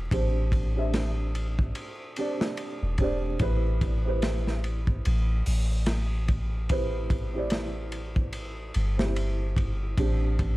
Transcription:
0.11 1.73 A1 loud
0.11 0.71 C4 medium
0.11 0.71 D4 medium
0.11 0.71 G4 medium
0.11 0.72 C5 medium
0.11 kick loud
0.11 ride medium
0.52 kick loud
0.52 ride medium
0.74 2.13 C4 medium
0.74 2.13 D4 medium
0.74 2.14 G4 medium
0.79 2.15 E5 medium
0.94 snare loud
0.94 ride medium
1.35 ride medium
1.59 kick medium
1.75 ride medium
2.16 2.95 C4 medium
2.16 2.96 D4 medium
2.16 2.96 G4 medium
2.16 2.96 D5 loud
2.16 ride medium
2.41 snare loud
2.57 ride medium
2.82 3.37 E1 medium
2.98 3.36 C4 medium
2.98 3.37 D4 medium
2.98 3.37 G4 medium
2.98 kick medium
2.98 ride medium
3.02 3.38 D5 loud
3.39 5.01 A1 loud
3.39 3.99 C4 medium
3.39 3.99 E4 medium
3.39 4.00 G4 medium
3.39 4.00 B4 loud
3.39 kick loud
3.39 ride medium
3.81 kick loud
3.81 ride medium
4.04 6.64 C4 medium
4.04 6.65 E4 medium
4.04 6.66 G4 medium
4.08 6.67 B4 loud
4.22 snare loud
4.22 ride medium
4.47 snare soft
4.64 ride medium
4.87 kick medium
5.05 5.43 A1 loud
5.05 ride medium
5.46 8.72 A1 medium
5.46 open hi-hat medium
5.86 snare loud
5.86 ride medium
6.28 kick loud
6.28 ride medium
6.69 7.28 C4 medium
6.69 7.29 E4 medium
6.69 7.29 G4 medium
6.69 7.30 B4 loud
6.69 kick loud
6.69 ride medium
7.10 kick loud
7.10 ride medium
7.33 8.93 C4 medium
7.33 8.94 E4 medium
7.33 8.94 G4 medium
7.37 8.95 D5 loud
7.50 snare loud
7.50 ride medium
7.92 ride medium
8.16 kick loud
8.33 ride medium
8.74 9.95 G1 loud
8.74 ride medium
8.97 9.93 C4 loud
8.97 9.94 E4 medium
8.97 9.95 G4 medium
8.97 snare loud
9.01 9.95 C5 loud
9.16 ride medium
9.57 kick loud
9.57 ride medium
9.97 10.56 A1 loud
9.97 10.56 C4 medium
9.97 10.56 D4 medium
9.97 10.56 G4 medium
9.97 10.56 C5 loud
9.97 kick loud
9.97 ride loud
10.39 kick loud
10.39 ride medium

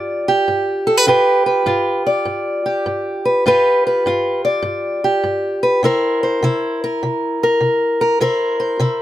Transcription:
0.00 0.44 G2 medium
0.00 1.07 F4 medium
0.00 0.28 G4 medium
0.00 0.86 D5 medium
0.28 1.08 G4 medium
0.48 1.04 G2 medium
0.87 0.97 A4 medium
0.97 1.07 B4 soft
1.07 1.63 G2 medium
1.07 1.66 F4 medium
1.07 2.65 G4 medium
1.07 1.46 B4 medium
1.46 2.06 B4 medium
1.66 2.22 G2 medium
1.66 3.43 F4 medium
2.06 3.25 D5 medium
2.25 2.82 G2 medium
2.66 3.47 G4 medium
2.86 3.41 G2 medium
3.25 3.43 B4 medium
3.46 4.01 G2 medium
3.46 4.05 F4 medium
3.46 5.04 G4 medium
3.46 3.85 B4 medium
3.87 4.44 B4 medium
4.06 4.61 G2 medium
4.06 5.82 F4 medium
4.45 5.62 D5 medium
4.62 5.19 G2 medium
5.04 5.84 G4 medium
5.24 5.79 G2 medium
5.63 5.81 B4 medium
5.83 6.38 C3 medium
5.83 6.43 E4 medium
5.83 6.83 A#4 medium
5.83 6.23 C5 medium
6.23 6.83 C5 medium
6.42 6.98 C3 medium
6.42 8.19 E4 medium
6.84 7.42 A#4 medium
7.03 7.58 C3 medium
7.43 8.00 A#4 medium
7.60 8.16 C3 medium
8.01 8.18 A#4 medium
8.20 8.76 C3 medium
8.20 8.79 E4 medium
8.20 9.02 A#4 medium
8.20 8.59 C5 medium
8.60 9.02 C5 medium
8.79 9.02 C3 medium
8.79 9.02 E4 medium

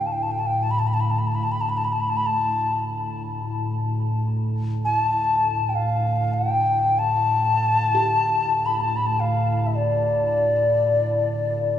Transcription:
0.00 11.78 D2 medium
0.00 11.78 A2 medium
0.06 0.14 A5 medium
0.12 0.24 G5 medium
0.22 0.33 A5 medium
0.31 0.40 G5 medium
0.39 0.48 A5 medium
0.47 0.64 G5 medium
0.63 0.72 A5 medium
0.71 0.80 B5 medium
0.79 0.88 A5 medium
0.87 0.95 B5 medium
0.94 1.02 A5 medium
1.00 1.12 B5 medium
1.10 1.20 A5 medium
1.19 1.29 B5 medium
1.27 1.36 A5 medium
1.35 1.45 B5 medium
1.44 1.53 A5 medium
1.52 1.63 B5 medium
1.61 1.71 A5 medium
1.69 1.79 B5 medium
1.77 1.86 A5 medium
1.84 1.94 B5 medium
1.92 2.02 A5 medium
2.00 2.11 B5 medium
2.09 2.18 A5 medium
2.17 2.27 B5 medium
2.26 2.83 A5 medium
4.85 5.71 A5 medium
5.69 5.77 G5 soft
5.75 6.35 F5 medium
6.34 7.00 G5 medium
6.99 8.67 A5 medium
7.95 11.78 G4 soft
8.66 8.82 B5 medium
8.81 8.98 A5 medium
8.96 9.08 B5 medium
9.06 9.21 A5 medium
9.20 9.68 F5 medium
9.66 9.77 E5 soft
9.75 11.78 D5 medium

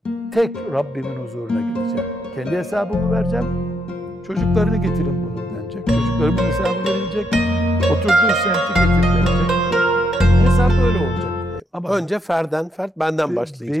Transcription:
0.05 0.53 A#3 soft
0.54 0.93 A#4 soft
0.54 0.94 C5 soft
0.54 0.94 C#5 soft
1.02 1.41 A#4 soft
1.02 1.41 C5 soft
1.02 1.42 C#5 soft
1.49 1.96 A#3 medium
1.75 1.96 C5 medium
1.97 2.36 A#4 soft
1.97 2.36 C5 soft
1.97 2.23 C#5 medium
2.24 2.45 C#5 soft
2.45 2.84 A#4 soft
2.45 2.85 C5 soft
2.45 2.84 C#5 soft
2.45 2.70 D#5 soft
2.72 2.93 F5 soft
2.93 3.56 F1 medium
2.93 3.40 F3 medium
3.41 3.80 F4 soft
3.41 3.80 A#4 soft
3.41 3.80 C5 soft
3.88 4.28 F4 soft
3.88 4.28 A#4 soft
3.88 4.28 C5 soft
4.36 5.03 F1 medium
4.36 4.85 F3 medium
4.86 5.27 F4 soft
4.86 5.27 A4 soft
4.86 5.27 C5 medium
5.37 5.77 F4 soft
5.37 5.77 A4 soft
5.37 5.78 C5 soft
5.87 6.51 A#1 medium
5.87 6.35 A#3 medium
5.87 6.34 C#5 medium
6.37 6.76 A#4 medium
6.37 6.76 C5 soft
6.37 6.62 C5 medium
6.37 6.76 C#5 medium
6.65 6.71 C5 medium
6.84 7.23 A#4 soft
6.84 7.23 C#5 medium
6.84 7.31 C#5 medium
7.32 7.96 F2 medium
7.32 7.79 A#3 medium
7.32 7.78 D#5 loud
7.80 8.19 A#4 medium
7.80 8.19 C5 soft
7.80 8.19 C#5 medium
7.80 7.90 C#5 medium
8.08 8.31 F5 medium
8.28 8.66 A#4 soft
8.28 8.67 C5 soft
8.28 8.67 C#5 soft
8.28 8.53 D#5 medium
8.54 8.77 C#5 medium
8.75 9.38 F1 medium
8.75 9.22 F3 medium
8.75 8.82 F5 medium
9.03 9.23 D#5 medium
9.21 9.61 F4 medium
9.21 9.61 A#4 medium
9.21 9.62 C5 medium
9.26 9.49 C#5 medium
9.49 9.70 C5 medium
9.71 10.10 F4 soft
9.71 10.10 A#4 soft
9.71 10.12 A#4 medium
9.71 10.11 C5 soft
10.13 10.19 C#5 medium
10.20 10.83 F1 loud
10.20 10.67 F3 medium
10.20 10.44 C5 medium
10.46 10.67 C5 medium
10.68 11.07 F4 medium
10.68 11.07 A4 soft
10.68 11.40 A4 medium
10.68 11.08 C5 medium
11.16 11.56 F4 soft
11.16 11.56 A4 soft
11.16 11.57 C5 soft

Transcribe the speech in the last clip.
tek Rabbimin huzuruna gideceğim. Kendi hesabımı vereceğim. Çocuklarını getirin bunun denecek. Çocuklarımın hesabı verilecek. Oturduğu semti getir denecek. Hesap öyle olacak. Ama Önce ferden, fert benden be- başlayacak.